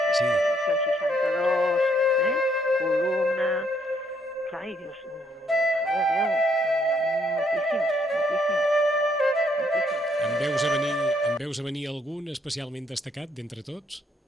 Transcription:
0.00 1.11 D5 medium
1.09 3.95 C5 medium
5.48 5.84 E5 medium
5.86 6.27 G5 medium
6.25 7.40 E5 medium
7.38 7.48 D5 medium
7.46 7.58 E5 medium
7.57 7.65 D5 medium
7.64 7.72 E5 medium
7.70 7.81 D5 medium
7.80 7.91 E5 medium
7.89 8.08 D5 medium
8.09 9.21 D5 medium
9.20 9.34 C5 medium
9.35 9.49 E5 medium
9.47 9.62 D5 medium
9.61 9.70 C5 medium
9.71 9.83 E5 medium
9.86 11.37 D5 medium

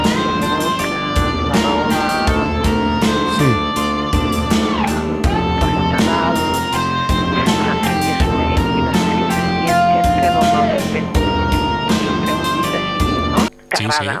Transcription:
0.00 1.17 G2 medium
0.00 1.54 D3 medium
0.04 0.33 G1 medium
0.04 2.27 F3 medium
0.04 0.76 C5 medium
0.04 snare medium
0.04 closed hi-hat medium
0.42 0.70 G1 medium
0.42 1.15 D4 medium
0.42 closed hi-hat soft
0.60 closed hi-hat medium
0.79 1.07 G1 medium
0.79 2.28 G4 medium
0.79 1.56 D5 medium
0.79 closed hi-hat medium
1.16 1.44 G1 medium
1.16 1.89 D4 medium
1.16 kick medium
1.16 closed hi-hat medium
1.53 1.81 G1 medium
1.53 2.28 A#3 medium
1.53 1.91 A#4 medium
1.53 snare medium
1.53 closed hi-hat soft
1.90 2.19 G1 medium
1.90 2.28 D4 soft
1.90 2.27 G4 medium
1.90 snare soft
1.90 closed hi-hat medium
2.09 closed hi-hat soft
2.27 2.55 D2 medium
2.27 3.01 D3 medium
2.27 2.65 A4 medium
2.27 kick medium
2.27 closed hi-hat soft
2.64 2.92 D2 medium
2.64 4.50 A3 medium
2.64 3.03 A#4 medium
2.64 kick medium
2.64 closed hi-hat medium
3.02 3.29 D2 medium
3.02 4.87 D3 medium
3.02 3.40 C5 medium
3.02 snare medium
3.02 closed hi-hat soft
3.39 3.66 D2 medium
3.39 4.12 D4 medium
3.39 4.84 D5 medium
3.39 closed hi-hat medium
3.76 4.04 D2 medium
3.76 6.72 F4 medium
3.76 closed hi-hat soft
4.13 4.40 D2 medium
4.13 4.86 D4 medium
4.13 kick medium
4.13 closed hi-hat soft
4.32 closed hi-hat soft
4.50 4.78 D2 medium
4.50 8.00 A3 medium
4.50 snare medium
4.50 closed hi-hat soft
4.87 5.14 D#2 medium
4.87 5.24 D4 medium
4.87 closed hi-hat medium
5.24 5.51 F1 medium
5.24 7.09 F2 medium
5.24 5.91 A4 medium
5.24 kick loud
5.24 closed hi-hat soft
5.61 5.88 F1 medium
5.61 7.46 C3 medium
5.61 kick medium
5.61 closed hi-hat soft
5.92 5.98 A4 medium
5.98 6.26 F1 medium
5.98 8.94 F3 medium
5.98 6.75 A#4 medium
5.98 snare medium
5.98 closed hi-hat soft
6.36 6.63 F1 medium
6.36 7.09 C4 medium
6.36 closed hi-hat soft
6.54 closed hi-hat medium
6.72 7.00 F1 medium
6.72 9.68 F4 medium
6.72 7.47 C5 medium
6.72 closed hi-hat medium
7.09 7.36 F1 medium
7.09 7.82 C4 medium
7.09 kick medium
7.09 closed hi-hat medium
7.46 7.74 F1 medium
7.46 7.85 A4 medium
7.46 snare medium
7.46 closed hi-hat soft
7.83 8.11 F1 medium
7.83 9.30 C4 medium
7.83 8.21 G4 medium
7.83 closed hi-hat medium
8.01 closed hi-hat soft
8.20 8.47 F1 medium
8.20 10.05 F2 medium
8.20 8.57 A4 medium
8.20 kick loud
8.20 closed hi-hat soft
8.57 8.84 F1 medium
8.57 10.42 C3 medium
8.57 8.91 A#4 medium
8.57 kick medium
8.57 closed hi-hat medium
8.93 9.22 F1 medium
8.93 11.19 F3 medium
8.93 9.28 A4 medium
8.93 snare medium
8.93 closed hi-hat soft
9.30 9.58 F1 medium
9.30 10.05 C4 medium
9.30 9.67 G4 medium
9.30 closed hi-hat medium
9.67 9.95 F1 medium
9.67 10.74 F4 medium
9.67 11.19 F4 medium
9.67 closed hi-hat soft
10.04 10.32 F1 medium
10.04 10.78 C4 medium
10.04 kick medium
10.04 closed hi-hat soft
10.23 closed hi-hat soft
10.41 10.69 F1 medium
10.41 11.16 A3 medium
10.41 snare medium
10.41 closed hi-hat soft
10.78 11.06 F1 medium
10.78 11.16 C4 medium
10.78 snare soft
10.78 closed hi-hat medium
11.15 11.42 G1 medium
11.15 13.00 G2 medium
11.15 11.89 A#4 medium
11.15 kick medium
11.15 closed hi-hat soft
11.52 11.80 G1 medium
11.52 13.37 D3 medium
11.52 kick medium
11.52 closed hi-hat soft
11.89 12.17 G1 medium
11.89 13.48 F3 medium
11.89 12.65 C5 medium
11.89 snare medium
11.89 closed hi-hat soft
12.26 12.54 G1 medium
12.26 13.00 D4 medium
12.26 closed hi-hat soft
12.44 closed hi-hat medium
12.63 12.90 G1 medium
12.63 13.48 G4 medium
12.63 13.39 D5 medium
12.63 closed hi-hat soft
13.00 13.27 G1 medium
13.00 13.48 D4 medium
13.00 kick medium
13.00 closed hi-hat soft
13.36 13.48 G1 medium
13.36 13.48 A#3 medium
13.36 13.48 A#4 medium
13.36 snare medium
13.36 closed hi-hat soft

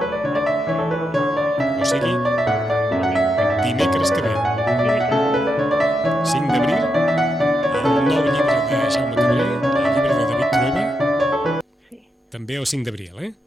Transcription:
0.00 0.13 F#3 soft
0.00 2.44 A3 soft
0.00 0.12 B4 medium
0.12 0.23 D5 medium
0.24 0.59 D3 soft
0.24 0.35 C#5 medium
0.35 0.46 D5 medium
0.46 0.68 E5 medium
0.67 1.03 E3 soft
0.67 0.79 C#5 medium
0.78 0.90 A4 medium
0.91 1.10 B4 medium
1.14 1.49 D3 medium
1.14 1.33 C#5 medium
1.37 1.55 D5 medium
1.58 1.94 C#3 soft
1.58 1.78 E5 medium
1.81 1.92 D5 medium
1.92 2.03 B4 medium
2.01 2.37 B2 soft
2.01 2.25 C#5 medium
2.25 2.36 D5 medium
2.38 2.48 E5 medium
2.46 2.82 A2 soft
2.46 5.09 A3 soft
2.46 2.66 F#5 medium
2.70 2.89 D5 medium
2.91 3.27 F#2 soft
2.91 3.03 E5 medium
3.03 3.14 F#5 medium
3.15 3.37 E5 medium
3.37 3.73 G#2 soft
3.37 3.49 D5 medium
3.50 3.60 E5 medium
3.59 3.78 F#5 medium
3.79 4.15 F#2 medium
3.79 3.99 C#5 medium
4.03 4.14 D5 medium
4.12 4.24 B4 medium
4.22 4.59 A2 medium
4.22 4.36 C#5 medium
4.35 4.47 G#5 medium
4.45 4.57 F#5 medium
4.58 4.69 D5 medium
4.66 5.04 B2 medium
4.66 4.80 E5 medium
4.79 4.91 D5 medium
4.89 5.02 E5 medium
5.00 5.13 F#5 medium
5.11 5.49 C#3 medium
5.11 6.44 A3 soft
5.11 5.32 A4 medium
5.34 5.47 B4 medium
5.47 5.59 D5 medium
5.57 5.94 D3 medium
5.57 5.71 C#5 medium
5.71 5.82 D5 medium
5.80 6.04 E5 medium
6.04 6.40 E3 medium
6.04 6.24 C#5 medium
6.27 6.50 G#5 medium
6.48 6.85 D3 medium
6.48 7.80 B3 soft
6.48 6.61 F#5 medium
6.59 6.71 D5 medium
6.72 6.83 E5 medium
6.82 6.94 C#5 medium
6.94 7.30 E3 medium
6.94 7.06 D5 medium
7.08 7.18 E5 medium
7.18 7.40 F#5 medium
7.40 7.76 D3 soft
7.40 7.62 D5 medium
7.63 7.74 C#5 medium
7.74 7.85 B4 medium
7.83 8.19 C#3 medium
7.83 9.13 C#4 soft
7.83 7.96 A4 medium
7.96 8.07 C#5 medium
8.06 8.17 B4 medium
8.16 8.28 D5 medium
8.26 8.63 D3 medium
8.26 8.39 C#5 medium
8.39 8.50 D5 medium
8.48 8.72 E5 loud
8.70 9.07 C#3 soft
8.70 8.84 C#5 medium
8.82 8.94 D5 medium
8.95 9.17 E5 medium
9.16 9.52 B2 medium
9.16 10.48 D4 soft
9.16 9.29 D5 medium
9.28 9.40 C#5 medium
9.39 9.59 B4 medium
9.62 9.99 C#3 medium
9.62 9.74 C#5 medium
9.75 9.86 D5 medium
9.85 9.96 E5 medium
9.97 10.08 D5 medium
10.08 10.44 D3 medium
10.08 10.28 C#5 medium
10.32 10.42 D5 medium
10.42 10.53 E5 medium
10.52 10.88 C#3 medium
10.52 11.61 C#4 soft
10.52 10.72 F#5 loud
10.76 10.95 E5 medium
10.99 11.35 D3 medium
10.99 11.21 D5 medium
11.20 11.31 C#5 medium
11.32 11.43 A4 medium
11.44 11.61 E3 soft
11.44 11.61 B4 medium

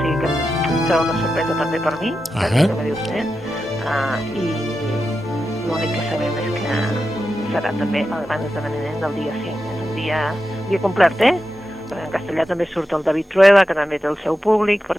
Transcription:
0.00 0.17 C2 medium
0.00 0.17 C3 medium
0.00 0.18 C3 medium
0.00 0.27 G3 medium
0.00 0.15 E4 medium
0.00 0.20 E4 soft
0.00 0.27 E4 medium
0.00 0.15 G4 medium
0.00 0.23 G4 soft
0.00 0.25 G4 medium
0.00 0.25 C5 medium
0.00 0.25 C5 soft
0.00 0.25 C6 soft
0.07 0.61 D3 soft
0.12 0.64 D4 soft
0.16 0.66 F4 soft
0.21 0.68 A4 soft
0.21 0.45 F5 medium
0.25 0.60 D2 medium
0.25 0.59 D3 medium
0.25 0.70 A3 medium
0.25 0.58 D4 medium
0.25 0.70 F4 medium
0.25 0.68 F4 medium
0.25 0.58 F4 medium
0.25 0.70 A4 soft
0.25 0.45 F5 medium
0.25 0.69 D6 soft
0.46 0.68 G5 medium
0.51 1.06 E3 soft
0.56 1.08 B3 soft
0.60 1.03 E4 soft
0.65 2.25 E3 soft
0.65 1.13 E4 soft
0.65 2.25 E4 soft
0.65 1.07 E5 soft
0.65 1.13 G#5 medium
0.65 1.12 G#5 medium
0.69 1.03 E1 medium
0.69 1.03 E2 soft
0.69 1.01 B3 soft
0.69 1.01 E4 soft
0.69 1.12 B4 soft
0.69 2.23 E6 medium
0.95 2.29 A2 soft
0.99 2.34 C4 soft
1.04 2.39 E4 soft
1.08 2.43 E5 soft
1.13 1.49 A1 medium
1.13 1.49 A2 soft
1.13 2.26 C4 soft
1.13 2.23 C5 soft
1.13 2.03 A5 medium
1.13 2.01 A5 soft
1.59 1.92 C4 soft
1.59 1.92 E4 soft
2.03 2.37 C4 soft
2.03 2.37 E4 soft
2.30 3.68 A2 soft
2.35 3.83 C4 soft
2.40 3.85 E4 soft
2.44 3.87 E5 soft
2.48 2.90 A2 soft
2.48 2.70 E3 soft
2.48 2.70 C4 soft
2.48 2.70 A4 soft
2.48 2.70 C5 soft
2.71 2.95 A3 soft
2.71 2.95 E4 soft
2.71 2.94 A4 soft
2.95 3.36 A2 soft
2.95 3.18 E3 soft
2.95 3.18 C4 soft
2.95 3.18 A4 soft
2.95 3.19 C5 soft
2.95 3.03 G5 medium
3.18 3.42 A3 soft
3.18 3.42 E4 soft
3.18 3.41 A4 soft
3.18 3.27 A5 soft
3.42 3.83 A2 soft
3.42 3.64 E3 soft
3.42 3.64 C4 soft
3.42 3.64 A4 soft
3.42 3.64 C5 soft
3.42 3.76 D5 soft
3.65 3.88 A3 soft
3.65 3.88 E4 soft
3.65 3.87 A4 soft
3.69 5.04 A2 soft
3.74 5.08 A3 soft
3.74 3.89 E5 soft
3.79 5.13 F4 soft
3.83 5.17 D5 soft
3.87 4.28 A2 soft
3.87 4.08 F3 soft
3.87 4.09 D4 soft
3.87 4.09 A4 soft
3.87 4.11 F5 medium
4.10 4.33 A3 soft
4.10 4.33 F4 soft
4.10 4.33 D5 soft
4.10 4.19 E5 medium
4.32 4.73 A2 soft
4.32 4.56 F3 soft
4.32 4.55 D4 soft
4.32 4.55 A4 soft
4.32 4.99 D5 soft
4.55 4.78 A3 soft
4.55 4.78 F4 soft
4.55 4.78 D5 soft
4.78 5.18 A2 soft
4.78 4.99 F3 soft
4.78 4.99 D4 soft
4.78 4.99 A4 soft
5.00 5.23 A3 soft
5.00 5.23 F4 soft
5.00 5.23 D5 soft
5.05 6.46 A2 soft
5.10 6.60 A3 soft
5.14 6.62 F4 soft
5.18 6.60 D5 soft
5.23 5.63 A2 soft
5.23 5.44 F3 soft
5.23 5.44 D4 soft
5.23 5.45 D4 soft
5.23 5.44 A4 soft
5.46 5.69 A3 soft
5.46 5.69 F4 soft
5.46 5.69 D5 soft
5.68 6.11 A2 medium
5.68 5.93 F3 soft
5.68 5.93 D4 soft
5.68 5.93 A4 soft
5.68 5.91 E5 medium
5.93 6.17 A3 soft
5.93 6.17 F4 soft
5.93 6.17 D5 soft
5.93 6.16 F5 medium
6.16 6.59 A2 soft
6.16 6.40 F3 soft
6.16 6.39 D4 soft
6.16 6.40 D4 soft
6.16 6.39 A4 soft
6.16 6.52 C5 medium
6.41 6.65 A3 soft
6.41 6.65 F4 soft
6.41 6.66 F4 soft
6.41 6.66 D5 soft
6.48 8.23 A2 soft
6.52 8.25 G#3 soft
6.52 6.66 D5 soft
6.57 8.42 E4 soft
6.61 7.10 A2 soft
6.61 8.29 D5 soft
6.65 6.89 G#3 soft
6.65 6.89 D4 soft
6.65 6.89 G#4 soft
6.65 6.90 E5 medium
6.91 7.17 B3 soft
6.91 7.17 E4 soft
6.91 7.17 B4 soft
6.91 7.16 C5 medium
7.16 7.65 A2 soft
7.16 7.44 G#3 soft
7.16 7.44 D4 soft
7.16 7.44 G#4 soft
7.16 8.01 B4 soft
7.43 7.71 B3 soft
7.43 7.71 E4 soft
7.43 7.72 E4 soft
7.43 7.72 B4 soft
7.71 8.23 A2 soft
7.71 7.99 G#3 soft
7.71 7.99 D4 soft
7.71 7.99 G#4 soft
8.01 8.30 B3 soft
8.01 8.27 E4 soft
8.01 8.30 E4 soft
8.01 8.29 B4 soft
8.28 12.27 A2 soft
8.28 12.97 A2 soft
8.28 12.28 A3 soft
8.28 12.28 C4 soft
8.28 12.27 E4 soft
8.28 12.27 A4 soft
8.36 13.01 A3 soft
8.43 13.04 E4 soft
8.50 13.08 C5 soft
8.57 13.11 E5 soft

